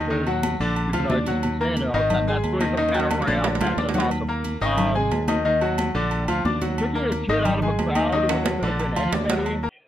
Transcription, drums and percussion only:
0.10 high conga soft
0.27 high conga soft
0.27 low agogo medium
0.43 high conga loud
0.43 low agogo loud
0.60 high conga soft
0.76 high conga soft
0.76 low agogo medium
0.93 high conga soft
0.93 low agogo loud
1.10 high conga medium
1.10 low timbale medium
1.26 high conga medium
1.26 low agogo medium
1.43 high conga soft
1.43 low agogo medium
1.61 high conga soft
1.77 high conga medium
1.77 low agogo medium
1.94 high conga soft
2.10 high conga soft
2.10 low conga medium
2.10 low agogo loud
2.27 high conga soft
2.44 high conga soft
2.44 low agogo medium
2.60 high conga medium
2.60 low agogo loud
2.77 high conga soft
2.77 high timbale medium
2.89 high timbale medium
2.94 high conga soft
2.94 low agogo medium
3.00 high timbale medium
3.11 high conga medium
3.11 high timbale medium
3.11 low agogo loud
3.22 low timbale medium
3.28 high conga medium
3.44 low timbale loud
3.44 low agogo medium
3.55 low timbale medium
3.61 low conga medium
3.61 low agogo loud
3.67 low timbale medium
3.78 low timbale medium
3.89 low timbale medium
3.94 low conga medium
3.94 low agogo medium
4.00 low timbale loud
4.11 high conga soft
4.11 low agogo medium
4.27 high conga soft
4.44 high conga medium
4.44 low agogo medium
4.61 high conga soft
4.77 high conga soft
4.77 low conga medium
4.77 low agogo loud
4.94 high conga soft
5.11 high conga soft
5.11 low timbale medium
5.11 low agogo medium
5.28 high conga medium
5.28 low agogo loud
5.45 high conga soft
5.61 high conga soft
5.61 low agogo medium
5.78 high conga loud
5.78 low agogo loud
5.95 high conga soft
6.11 high conga soft
6.11 low agogo medium
6.28 high conga soft
6.28 low agogo loud
6.45 high conga medium
6.62 high conga medium
6.62 low agogo medium
6.78 high conga soft
6.78 low agogo medium
6.95 high conga soft
7.12 high conga medium
7.12 low agogo medium
7.29 high conga soft
7.45 high conga soft
7.45 low conga medium
7.45 low agogo loud
7.62 high conga soft
7.62 low conga medium
7.79 high conga soft
7.79 low timbale medium
7.79 low agogo medium
7.95 high conga medium
7.95 low agogo loud
8.12 high conga soft
8.12 high timbale medium
8.29 high conga soft
8.29 high timbale medium
8.29 low agogo medium
8.46 high conga loud
8.46 low timbale loud
8.46 low agogo loud
8.63 high conga soft
8.63 low timbale medium
8.79 high conga soft
8.79 low agogo medium
8.96 high conga soft
8.96 low agogo loud
9.13 high conga medium
9.13 low timbale loud
9.29 high conga medium
9.29 low timbale loud
9.29 low agogo medium
9.46 high conga soft
9.46 low agogo medium
9.63 high conga soft

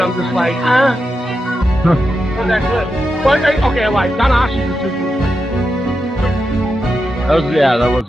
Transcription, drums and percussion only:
1.62 taiko medium
2.60 taiko medium
3.58 taiko medium
4.23 taiko medium
5.20 taiko medium
6.18 taiko medium
6.84 taiko medium
7.81 taiko medium

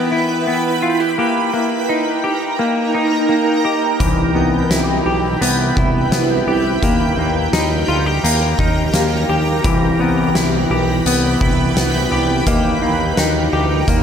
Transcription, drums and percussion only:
4.00 kick medium
4.00 closed hi-hat medium
4.71 snare medium
4.71 closed hi-hat medium
5.42 closed hi-hat medium
5.77 kick medium
6.12 snare loud
6.12 closed hi-hat medium
6.83 kick medium
6.83 closed hi-hat medium
7.53 snare medium
7.53 closed hi-hat medium
8.25 closed hi-hat medium
8.59 kick medium
8.94 snare loud
8.94 closed hi-hat medium
9.64 kick loud
9.64 closed hi-hat medium
10.35 snare medium
10.35 closed hi-hat medium
11.06 closed hi-hat medium
11.41 kick medium
11.77 snare loud
11.77 closed hi-hat medium
12.47 kick medium
12.47 closed hi-hat medium
13.17 snare medium
13.17 closed hi-hat medium
13.88 kick medium
13.88 closed hi-hat medium

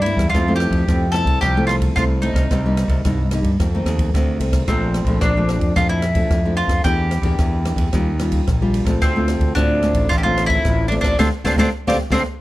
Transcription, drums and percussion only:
0.06 ride medium
0.18 kick medium
0.18 cross-stick medium
0.18 ride medium
0.34 kick medium
0.34 cross-stick medium
0.34 ride soft
0.60 cross-stick medium
0.60 ride soft
0.72 kick medium
0.72 ride soft
0.88 kick medium
0.88 cross-stick medium
0.88 ride soft
1.14 cross-stick medium
1.14 ride soft
1.27 kick medium
1.27 ride soft
1.42 kick medium
1.42 cross-stick medium
1.42 ride soft
1.69 cross-stick medium
1.69 ride medium
1.81 kick medium
1.81 ride medium
1.97 kick medium
1.97 cross-stick medium
1.97 ride soft
2.23 ride medium
2.36 kick medium
2.36 cross-stick medium
2.36 ride medium
2.51 kick medium
2.51 cross-stick medium
2.51 ride soft
2.77 cross-stick medium
2.77 ride medium
2.89 kick medium
2.89 ride soft
3.05 kick medium
3.05 cross-stick medium
3.05 ride soft
3.31 cross-stick medium
3.31 ride medium
3.44 kick medium
3.44 ride soft
3.60 kick medium
3.60 cross-stick medium
3.60 ride soft
3.86 cross-stick medium
3.86 ride medium
3.99 kick medium
3.99 ride medium
4.14 kick medium
4.14 cross-stick medium
4.14 ride soft
4.40 ride medium
4.53 kick medium
4.53 cross-stick medium
4.53 ride medium
4.68 kick medium
4.68 cross-stick medium
4.68 ride soft
4.94 cross-stick medium
4.94 ride soft
5.07 kick medium
5.07 ride soft
5.22 kick medium
5.22 cross-stick medium
5.22 ride soft
5.49 cross-stick medium
5.49 ride soft
5.61 kick medium
5.61 ride soft
5.76 kick medium
5.76 cross-stick medium
5.76 ride soft
6.02 cross-stick medium
6.02 ride medium
6.15 kick medium
6.15 ride soft
6.30 kick medium
6.30 cross-stick medium
6.30 ride soft
6.57 ride soft
6.69 kick medium
6.69 cross-stick medium
6.69 ride medium
6.84 kick medium
6.84 cross-stick medium
6.84 ride soft
7.11 cross-stick medium
7.11 ride soft
7.23 kick medium
7.23 ride medium
7.38 kick medium
7.38 cross-stick medium
7.38 ride soft
7.65 cross-stick medium
7.65 ride soft
7.78 kick medium
7.78 ride medium
7.93 kick medium
7.93 cross-stick medium
7.93 ride soft
8.19 cross-stick medium
8.19 ride medium
8.32 kick medium
8.32 ride medium
8.47 kick medium
8.47 cross-stick medium
8.47 ride soft
8.74 ride medium
8.86 kick medium
8.86 cross-stick medium
8.86 ride medium
9.02 kick medium
9.02 cross-stick medium
9.02 ride soft
9.28 cross-stick medium
9.28 ride soft
9.41 kick medium
9.41 ride soft
9.56 kick medium
9.56 cross-stick medium
9.56 ride soft
9.83 cross-stick medium
9.83 ride soft
9.94 kick medium
9.94 ride medium
10.11 kick medium
10.11 cross-stick medium
10.11 ride soft
10.38 cross-stick medium
10.38 ride soft
10.50 kick medium
10.50 ride medium
10.65 kick medium
10.65 cross-stick medium
10.65 ride soft
10.92 ride medium
11.04 kick medium
11.04 cross-stick medium
11.04 ride medium
11.19 kick medium
11.19 snare medium
11.45 kick medium
11.45 snare medium
11.58 kick medium
11.58 snare medium
11.88 kick medium
11.88 snare medium
12.12 kick medium
12.12 snare medium

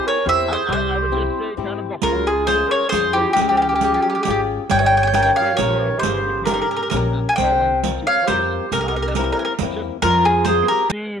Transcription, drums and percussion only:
2.02 riq medium
2.48 riq soft
2.92 riq medium
3.36 riq medium
3.81 riq medium
4.25 riq medium
4.70 riq medium
5.14 riq medium
5.58 riq medium
6.03 riq medium
6.47 riq medium
6.91 riq medium
7.38 riq medium
7.84 riq medium
8.28 riq medium
8.72 riq medium
9.15 riq medium
9.59 riq medium
10.02 riq medium
10.45 riq medium

